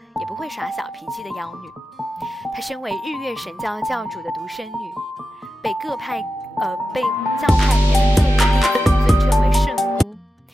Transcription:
0.16 celesta A5
0.39 celesta A#5
0.62 celesta G5
1.08 celesta A#5
1.30 celesta C6
1.53 celesta D6
1.76 celesta D#6
1.99 celesta A5
2.22 celesta A#5
2.45 celesta G5
2.91 celesta A#5
3.14 celesta C6
3.36 celesta D6
3.59 celesta A#5
3.82 celesta A5
4.05 celesta A#5
4.28 celesta A5
4.74 celesta A#5
4.97 celesta C6
5.19 celesta D6
5.42 celesta D#6
5.65 celesta A5, riser
5.88 celesta A#5
6.11 celesta G5
6.57 celesta A5
6.80 celesta A#5
7.03 celesta C6
7.26 celesta A5
7.49 808-style bass G1, glass harmonica A#3 G4 D5, celesta A5, kick, closed hi-hat, downlifter
7.61 clap
7.71 celesta A#5, closed hi-hat
7.95 celesta G5, closed hi-hat
8.17 808-style bass G1, violin section G5, kick, closed hi-hat
8.40 celesta A#5, clap, closed hi-hat
8.63 celesta C6, clap, closed hi-hat
8.75 cross-stick
8.86 808-style bass G1, celesta D6, kick, cross-stick, closed hi-hat
9.09 808-style bass G1, celesta D#6, kick, closed hi-hat
9.32 celesta A5, closed hi-hat
9.54 celesta A#5, closed hi-hat
9.78 celesta G5, closed hi-hat

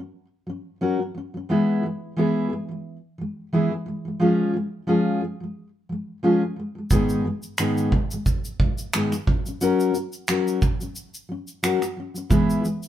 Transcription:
Already playing: steel-string acoustic guitar F#3
0.00 steel-string acoustic guitar C#4
0.47 steel-string acoustic guitar F#3 C#4
0.81 steel-string acoustic guitar F#3 C#4 F#4 A#4
0.99 steel-string acoustic guitar F#3
1.15 steel-string acoustic guitar F#3 C#4
1.34 steel-string acoustic guitar F#3 C#4
1.49 steel-string acoustic guitar E3 G#3 B3 E4 G#4
1.83 steel-string acoustic guitar E3
2.16 steel-string acoustic guitar E3 G#3 B3 E4 G#4
2.50 steel-string acoustic guitar E3 G#3
2.69 steel-string acoustic guitar E3 G#3
3.18 steel-string acoustic guitar E3 G#3
3.53 steel-string acoustic guitar E3 G#3 B3 E4 G#4
3.71 steel-string acoustic guitar E3 G#3
3.86 steel-string acoustic guitar E3 G#3
4.05 steel-string acoustic guitar E3 G#3
4.20 steel-string acoustic guitar F3 G#3 C#4 F4 G#4
4.54 steel-string acoustic guitar F3 G#3
4.87 steel-string acoustic guitar F3 G#3 C#4 F4 G#4
5.21 steel-string acoustic guitar F3 G#3
5.40 steel-string acoustic guitar F3 G#3
5.89 steel-string acoustic guitar F3 G#3
6.23 steel-string acoustic guitar F3 G#3 C#4 F4 G#4
6.41 steel-string acoustic guitar F3 G#3
6.56 steel-string acoustic guitar F3 G#3
6.75 steel-string acoustic guitar F3 G#3
6.90 steel-string acoustic guitar G#2 D#3 G#3 B3 D#4 G#4, kick, shaker
7.09 shaker
7.25 steel-string acoustic guitar G#2 D#3 G#3
7.43 shaker
7.58 steel-string acoustic guitar G#2 D#3 G#3 B3 D#4 G#4, finger snap, shaker
7.77 shaker
7.92 steel-string acoustic guitar G#2 D#3, kick
8.11 steel-string acoustic guitar G#2 D#3 G#3, shaker
8.26 kick, shaker
8.45 shaker
8.60 steel-string acoustic guitar G#2 D#3 G#3, kick
8.78 shaker
8.93 steel-string acoustic guitar G#2 D#3 G#3 B3 D#4 G#4, finger snap, shaker
9.12 steel-string acoustic guitar G#2 D#3 G#3, finger snap, shaker
9.27 steel-string acoustic guitar F#3 C#4, kick
9.45 steel-string acoustic guitar F#3 C#4, shaker
9.61 steel-string acoustic guitar F#3 C#4 F#4 A#4, shaker
9.80 shaker
9.93 steel-string acoustic guitar F#3, shaker
10.13 shaker
10.28 steel-string acoustic guitar F#3 C#4 F#4 A#4, finger snap, shaker
10.48 shaker
10.62 steel-string acoustic guitar F#3, kick, shaker
10.80 steel-string acoustic guitar F#3 C#4, shaker
10.96 shaker
11.14 shaker
11.29 steel-string acoustic guitar F#3 C#4
11.47 shaker
11.63 steel-string acoustic guitar F#3 C#4 F#4 A#4, finger snap, shaker
11.81 steel-string acoustic guitar F#3, finger snap, shaker
11.97 steel-string acoustic guitar F#3 C#4
12.14 steel-string acoustic guitar F#3 C#4, shaker
12.30 steel-string acoustic guitar E3 G#3 B3 E4 G#4, kick, shaker
12.50 shaker
12.63 steel-string acoustic guitar E3 G#3, shaker
12.83 shaker

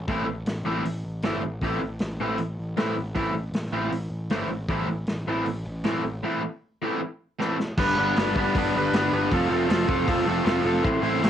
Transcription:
0.07 picked electric bass A1, overdriven electric guitar A2 E3 A3 C4 E4, kick, open hi-hat
0.25 picked electric bass A1
0.46 picked electric bass A1, snare, open hi-hat
0.65 picked electric bass A1, overdriven electric guitar A2 E3 A3 C4 E4
0.85 picked electric bass A1, open hi-hat
1.05 picked electric bass A1
1.22 picked electric bass G1, overdriven electric guitar A2 E3 A3 C4 E4, snare, open hi-hat
1.43 picked electric bass A1
1.61 picked electric bass A1, overdriven electric guitar A2 E3 A3 C4, kick, open hi-hat
1.65 overdriven electric guitar E4
1.81 picked electric bass A1
1.99 picked electric bass A1, snare, open hi-hat
2.20 picked electric bass A1, overdriven electric guitar A2 E3 A3 C4 E4
2.38 picked electric bass A1, open hi-hat
2.59 picked electric bass A1
2.77 picked electric bass A2, overdriven electric guitar A2 E3 A3 C4 E4, snare, open hi-hat
2.97 picked electric bass A1
3.15 picked electric bass A1, overdriven electric guitar A2 E3 A3 C4 E4, kick, open hi-hat
3.33 picked electric bass A1
3.52 picked electric bass A1, snare, open hi-hat
3.65 snare
3.71 picked electric bass A1, overdriven electric guitar A2 E3 A3 C4
3.75 overdriven electric guitar E4
3.92 picked electric bass A1, open hi-hat
4.11 picked electric bass A1
4.30 picked electric bass G1, overdriven electric guitar A2 E3 A3 C4 E4, snare, open hi-hat
4.47 picked electric bass A1
4.68 picked electric bass A1, overdriven electric guitar A2 E3 A3 C4 E4, kick, open hi-hat
4.87 picked electric bass A1
5.07 picked electric bass A1, snare, open hi-hat
5.27 picked electric bass A1, overdriven electric guitar A2 E3 A3 C4 E4
5.45 picked electric bass A1, open hi-hat
5.65 picked electric bass A1
5.84 picked electric bass A2, overdriven electric guitar A2 E3 A3 C4 E4, snare, open hi-hat
6.03 picked electric bass A1
6.24 overdriven electric guitar A2 E3 A3 C4 E4
6.82 overdriven electric guitar A2 E3 A3 C4 E4
7.40 overdriven electric guitar A2 E3 A3 C4 E4, snare
7.59 snare
7.78 picked electric bass G1, overdriven electric guitar G3 B3 D4 B4, kick, crash
7.96 picked electric bass G1, overdriven electric guitar G3 B3 D4 B4
8.16 picked electric bass G1, overdriven electric guitar G3 B3 D4 B4, snare, open hi-hat
8.36 overdriven electric guitar G3 B3 D4 B4, kick
8.55 picked electric bass G1, overdriven electric guitar G3 B3 D4 B4, kick, open hi-hat
8.75 picked electric bass G1, overdriven electric guitar G3 B3 D4 B4
8.92 picked electric bass G1, overdriven electric guitar G3 B3 D4, snare, open hi-hat
8.96 overdriven electric guitar B4
9.12 picked electric bass G1, overdriven electric guitar G3 B3 D4 B4
9.32 picked electric bass F1, overdriven electric guitar F3 A3 C4 F4 A4, kick, open hi-hat
9.49 picked electric bass F1, overdriven electric guitar F3 A3 C4 F4 A4
9.69 picked electric bass F1, overdriven electric guitar F3 A3 C4 F4 A4, snare, open hi-hat
9.87 picked electric bass F1, overdriven electric guitar F3 A3 C4 F4 A4, kick
10.08 picked electric bass F1, overdriven electric guitar F3 A3 C4 F4 A4, kick, open hi-hat
10.27 overdriven electric guitar F3 A3 C4 F4 A4
10.45 picked electric bass F1, overdriven electric guitar F3 A3 C4 F4 A4, snare, open hi-hat
10.63 picked electric bass F1, overdriven electric guitar F3 A3 C4 F4 A4
10.83 picked electric bass A1, overdriven electric guitar A2 A3 C4 E4 C5, kick, open hi-hat
11.01 picked electric bass A1, overdriven electric guitar A2 A3 C4 E4 C5
11.21 picked electric bass A1, overdriven electric guitar A2 A3 C4 E4 C5, snare, open hi-hat

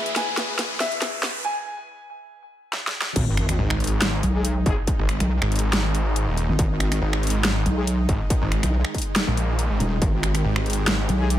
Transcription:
Already playing: supersaw synth E2 E3 G#4 B4, grand piano E5, riser
0.06 closed hi-hat
0.16 grand piano G#5, snare, closed hi-hat
0.37 snare, closed hi-hat
0.59 snare, closed hi-hat
0.80 grand piano E5, snare, closed hi-hat
0.92 closed hi-hat
1.02 snare, closed hi-hat
1.23 snare
1.45 grand piano G#5
2.73 snare
2.87 snare
3.02 snare
3.16 wobble bass G#1, supersaw synth D#3 G#3 D#4, kick, closed hi-hat, crash, sub drop
3.37 finger snap, closed hi-hat
3.49 finger snap, closed hi-hat
3.59 detuned saw bass G#1
3.70 finger snap
3.80 closed hi-hat
3.84 closed hi-hat
3.87 closed hi-hat
4.02 detuned saw bass G#1, snare, closed hi-hat
4.23 wobble bass B1, closed hi-hat
4.35 brass ensemble G#3 D#4 G#4
4.45 closed hi-hat
4.66 detuned saw bass G#1, brass ensemble G#3 D#4 G#4, kick, closed hi-hat
4.87 kick, closed hi-hat
4.99 detuned saw bass G#1
5.09 finger snap, closed hi-hat
5.20 wobble bass B1, finger snap, closed hi-hat
5.42 detuned saw bass G#1, finger snap
5.52 closed hi-hat
5.56 closed hi-hat
5.59 closed hi-hat
5.73 snare, closed hi-hat
5.95 closed hi-hat
6.16 closed hi-hat
6.27 detuned saw bass D#1
6.37 closed hi-hat
6.49 wobble bass G#1
6.59 wobble bass G#1, kick, closed hi-hat
6.80 finger snap, closed hi-hat
6.92 finger snap, closed hi-hat
7.02 detuned saw bass G#1
7.13 finger snap
7.23 closed hi-hat
7.27 closed hi-hat
7.30 closed hi-hat
7.45 detuned saw bass G#1, snare, closed hi-hat
7.66 wobble bass B1, closed hi-hat
7.77 brass ensemble G#3 D#4 G#4
7.87 closed hi-hat
8.09 detuned saw bass G#1, kick, closed hi-hat
8.30 kick, closed hi-hat
8.42 detuned saw bass G#1
8.52 finger snap, closed hi-hat
8.63 wobble bass B1, finger snap, closed hi-hat
8.85 finger snap
8.95 kick, closed hi-hat
8.98 closed hi-hat
9.02 closed hi-hat
9.16 snare, closed hi-hat
9.27 detuned saw bass A#1
9.37 closed hi-hat
9.59 closed hi-hat
9.70 detuned saw bass G#1
9.80 wobble bass D#1, closed hi-hat
10.02 wobble bass G#1, supersaw synth G4, kick, closed hi-hat
10.23 finger snap, closed hi-hat
10.35 finger snap, closed hi-hat
10.45 detuned saw bass G#1
10.56 finger snap
10.66 closed hi-hat
10.70 closed hi-hat
10.73 closed hi-hat
10.87 detuned saw bass G#1, snare, closed hi-hat
11.09 wobble bass B1, closed hi-hat
11.20 brass ensemble G#3 D#4 G#4
11.30 closed hi-hat

